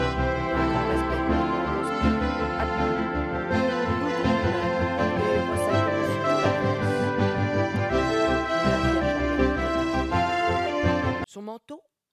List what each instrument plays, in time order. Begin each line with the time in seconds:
Already playing: trombone section E3 C4, trumpet G4, oboe E5, flute section C6
0.00 french horn section B3, violin section D4 F4 B4
0.16 double bass section C2, viola section E3 C4, french horn section C4, cello section E4, violin section E4 G4 C5, clarinet C5
0.36 double bass section C2, viola section E3 C4, violin section C4 E4
0.53 double bass section C2, viola section E3 C4, french horn section A3, violin section E4 G4 A4, clarinet A4
0.72 double bass section C2, viola section E3 C4, violin section D4 F4
0.90 double bass section C2, viola section E3 C4, violin section E4 G4
1.09 double bass section C2, viola section E3 C4, french horn section G3, violin section C4 E4 G4, clarinet G4
1.28 double bass section D2, trombone section F3, french horn section F3, viola section A3 C4, violin section D4 F4, clarinet F4, trumpet A4, oboe F5
1.64 double bass section D2, french horn section G3, viola section A3 C4, violin section D4 F4 G4, clarinet G4
1.82 french horn section A3, cello section D4, clarinet A4, violin section A4
2.02 double bass section D2, viola section A3 C4, violin section D4 F4
2.20 double bass section D2, viola section A3 C4, french horn section B3, violin section C4 E4 B4, clarinet B4
2.40 double bass section D2, viola section A3 C4, french horn section A3, violin section D4 F4 A4, cello section F4, clarinet A4
2.57 double bass section D2, viola section A3 C4, violin section C4 D4
2.76 double bass section D2, viola section A3 C4, violin section D4 F4
2.95 double bass section D2, viola section A3 C4, violin section C4 E4, cello section E4
3.13 double bass section D2, viola section A3 C4, cello section D4, violin section D4 F4
3.32 double bass section D2, viola section A3 C4, violin section C4 D4, cello section G4
3.49 double bass section F2, viola section A3 C4, french horn section C4, trombone section C4, violin section C4 F4 C5, cello section F4, clarinet C5, oboe A5, flute section C6
3.68 french horn section B3, clarinet B4, violin section B4
3.86 double bass section F2, french horn section A3, viola section A3 C4, violin section C4 F4 A4, clarinet A4
4.05 french horn section B3, clarinet B4, violin section B4
4.23 double bass section F2, viola section A3 C4, french horn section C4, violin section C4 F4 C5, clarinet C5
4.42 double bass section F2, viola section A3 C4, violin section B3 E4 B4, french horn section B3, clarinet B4
4.60 double bass section F2, viola section A3 C4, french horn section C4, violin section C4 F4 C5, clarinet C5
4.78 double bass section F2, viola section A3 C4, violin section A3 C4
4.97 double bass section F2, viola section A3 C4, violin section C4 F4 D5, french horn section D4, clarinet D5
5.15 double bass section F2, viola section A3 C4, violin section B3 E4 C5, french horn section C4, clarinet C5
5.33 double bass section F2, viola section A3 C4, violin section C4 F4
5.51 double bass section F2, viola section A3 C4, violin section A3 C4 D5, french horn section D4, clarinet D5
5.68 double bass section G2, trombone section D3, viola section G3 C4, violin section C4 D4 E5, french horn section E4, cello section E4, trumpet G4, clarinet E5, oboe G5
5.88 french horn section D4, clarinet D5, violin section D5
6.06 double bass section G2, viola section G3 C4, french horn section C4, violin section C4 D4 C5, clarinet C5
6.24 cello section D4, french horn section E4, clarinet E5, violin section E5
6.43 double bass section G2, viola section G3 C4, violin section C4 D4 D5, french horn section D4, clarinet D5
6.61 double bass section G2, viola section G3 C4, violin section B3 C4 C5, french horn section C4, clarinet C5
6.80 double bass section G2, viola section G3 B3, trombone section B3, french horn section B3, violin section D4 G4 B4, clarinet B4, flute section B5
6.98 double bass section G2, viola section G3 B3, violin section B3 D4
7.17 double bass section G2, viola section G3 B3, french horn section B3, violin section D4 G4 B4, clarinet B4
7.34 double bass section G2, viola section G3 B3, violin section C4 F4 D5, french horn section D4, cello section D4, clarinet D5
7.53 double bass section G2, viola section G3 B3, cello section E4, violin section G4
7.57 violin section D4
7.72 double bass section G2, viola section G3 B3, violin section B3 D4, cello section F4
7.90 double bass section C2, timpani C3, viola section G3 C4, violin section C4 G4 E5, french horn section E4, cello section G4, clarinet E5, flute section C6
8.09 cello section A4
8.26 double bass section C2, trombone section C3 C4, viola section G3 C4, violin section C4 G4, cello section G4, trumpet G4
8.45 french horn section E4, cello section E4, clarinet E5, violin section E5
8.64 double bass section C2, viola section G3 C4, violin section C4 G4
8.82 double bass section C2, trombone section C3 C4, viola section G3 C4, violin section B3 F4, trumpet G4
9.00 double bass section C2, viola section G3 C4, violin section C4 G4 D5, french horn section D4, cello section G4, clarinet D5
9.19 double bass section C2, viola section G3 C4, violin section G3 E4, cello section F4
9.37 double bass section C2, trombone section C3 C4, viola section G3 C4, violin section C4 G4, trumpet G4, cello section G4
9.56 double bass section C2, viola section G3 C4, violin section B3 F4 E5, french horn section E4, cello section E4, clarinet E5
9.73 double bass section C2, viola section G3 C4, violin section C4 G4, cello section E4
9.91 double bass section C2, trombone section C3 C4, violin section G3 E4, viola section G3 C4, trumpet G4, cello section G4
10.10 double bass section F2, viola section F3 C4, violin section C4 A4 F5, cello section F4, french horn section F4, clarinet F5, oboe A5
10.30 cello section A4
10.48 double bass section F2, trombone section C3 C4, viola section F3 C4, violin section C4 A4, cello section G4, trumpet A4
10.66 french horn section D4, cello section F4, clarinet D5, violin section D5
10.84 double bass section F2, viola section F3 C4, violin section C4 A4
11.02 double bass section F2, trombone section C3 C4, viola section F3 C4, violin section B3 G4 C5, french horn section C4, trumpet A4, clarinet C5
11.20 double bass section F2, viola section F3 C4, violin section C4